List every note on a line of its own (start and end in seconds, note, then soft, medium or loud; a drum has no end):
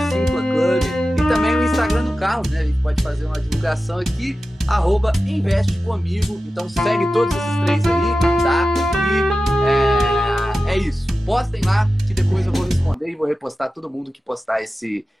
0.00 0.26 F2 medium
0.10 1.15 C4 medium
0.10 ride soft
0.27 0.80 A2 medium
0.27 kick soft
0.27 ride medium
0.81 1.34 F2 medium
0.81 kick soft
0.81 snare soft
0.81 hi-hat pedal medium
0.81 ride medium
1.18 2.23 D#4 medium
1.18 2.24 D#4 medium
1.18 kick soft
1.18 ride soft
1.35 1.88 D#2 medium
1.35 kick soft
1.35 ride medium
1.73 snare medium
1.90 2.42 D2 medium
1.90 kick soft
1.90 hi-hat pedal soft
1.90 ride medium
2.44 2.96 C2 medium
2.44 kick soft
2.44 ride medium
2.98 3.50 A#1 medium
2.98 kick soft
2.98 hi-hat pedal medium
2.98 ride medium
3.35 ride soft
3.52 4.05 A1 medium
3.52 kick soft
3.52 ride medium
4.06 4.59 B1 medium
4.06 kick soft
4.06 hi-hat pedal soft
4.06 ride medium
4.43 ride soft
4.60 5.13 C2 medium
4.60 kick soft
4.60 ride medium
5.14 5.67 G2 medium
5.14 kick soft
5.14 hi-hat pedal medium
5.14 ride medium
5.51 kick soft
5.51 ride soft
5.68 6.21 F2 medium
5.68 kick soft
5.68 ride medium
6.22 6.75 A2 medium
6.22 kick soft
6.22 hi-hat pedal medium
6.22 ride medium
6.59 ride soft
6.76 7.29 A#2 medium
6.76 7.11 F4 medium
6.76 7.12 F4 medium
6.76 kick soft
6.76 ride medium
7.13 7.33 F4 medium
7.30 7.83 G#2 medium
7.30 7.66 D4 medium
7.30 7.67 D4 medium
7.30 kick soft
7.30 hi-hat pedal medium
7.30 ride medium
7.67 7.75 D4 medium
7.67 7.76 D4 medium
7.67 ride soft
7.84 8.02 F2 medium
7.84 8.19 F4 medium
7.84 8.20 F4 medium
7.84 kick soft
7.84 ride medium
8.02 8.20 D2 medium
8.20 8.37 A#1 medium
8.20 8.89 F4 medium
8.20 8.90 F4 loud
8.20 kick medium
8.20 ride medium
8.38 8.91 D#2 medium
8.38 hi-hat pedal soft
8.75 snare soft
8.75 ride soft
8.92 9.45 D2 medium
8.92 9.28 G4 medium
8.92 9.28 G4 loud
8.92 kick soft
8.92 ride medium
9.30 10.88 G#4 loud
9.30 10.89 G#4 loud
9.46 9.99 C2 loud
9.46 kick soft
9.46 hi-hat pedal medium
9.46 ride medium
10.00 10.53 A#1 medium
10.00 kick soft
10.00 ride medium
10.38 ride soft
10.54 11.07 F1 medium
10.54 kick soft
10.54 hi-hat pedal soft
10.54 ride medium
11.09 11.61 A1 medium
11.09 kick soft
11.09 ride medium
11.62 12.15 G#1 medium
11.62 kick soft
11.62 hi-hat pedal soft
11.62 ride medium
11.99 ride soft
12.17 12.70 G1 medium
12.17 kick soft
12.17 ride medium
12.54 snare medium
12.70 12.94 F1 medium
12.70 kick soft
12.70 hi-hat pedal soft
12.70 ride medium